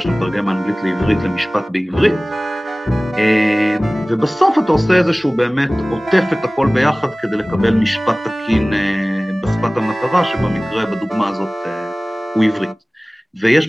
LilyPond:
<<
  \new Staff \with { instrumentName = "Bandoneon" } { \time 4/4 \key d \minor \tempo 4 = 128 << { e''16 d''16 c''16 bes'2~ bes'8. r8 | b'16 d''8 gis''8. fis''8 gis''8 fis''4. | f''16 e''16 d''16 a'2~ a'8. r8 | a'16 c''8 g''8. f''8 g''8 r4. |
b'16 d''8 b''8. a''8 b''8 r4. | cis''16 d''8 a''8. g''4 a''8 e''8 d''8~ | d''2. r4 | } \\ { bes'8. <d' f'>2~ <d' f'>8. r8 | <d' gis'>8. <b' d''>4~ <b' d''>16 <b' d''>8 <b' d''>4. | <a' d''>8. <d' f'>4~ <d' f'>16 r2 | <e' f'>8. e''4~ e''16 e''2 |
d'8. d''4~ d''16 d''2 | <e' g'>8. <cis'' e''>8. <cis'' e''>2 <f' a'>8~ | <f' a'>2. r4 | } >> }
  \new Staff \with { instrumentName = "Grand piano" } { \clef bass \time 4/4 \key d \minor <bes,, bes, d f bes f'>8 r4. <f,, f, d f bes f'>8 r4. | <e, d e gis b e'>8 r4. <b,, b, d gis b e'>8 r4. | <a,, a, d f a f'>8 r4. <a,, a, cis e a e'>8 r4. | <d, d f a e'>8 r4. <a,, a, d f a e'>8 r4 r32 e,32 f,32 fis,32 |
<g,, g, d a b g'>8 r4. <d, d a b g'>8 r4. | <a,, a, e a cis' g'>8 r4. <e,, e, e a cis' g'>8 r4. | r1 | }
  \new Staff \with { instrumentName = "Double bass" } { \clef bass \time 4/4 \key d \minor bes,,8 r4. f,,8 r4. | e,8 r4. b,,8 r4. | a,,8 r4. a,,8 r4. | d,8 r4. a,,8 r4 f,,8 |
g,,8 r4. d,8 r4. | a,,8 r4. e,,8 r4. | r1 | }
>>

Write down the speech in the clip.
שאתה מתרגם מאנגלית לעברית למשפט בעברית, אמ, ובסוף אתה עושה איזשהו באמת, עוטף את הכל ביחד כדי לקבל משפט תקין אה, בשפת המטרה, שבמקרה, בדוגמה הזאת, אה, הוא עברית. ויש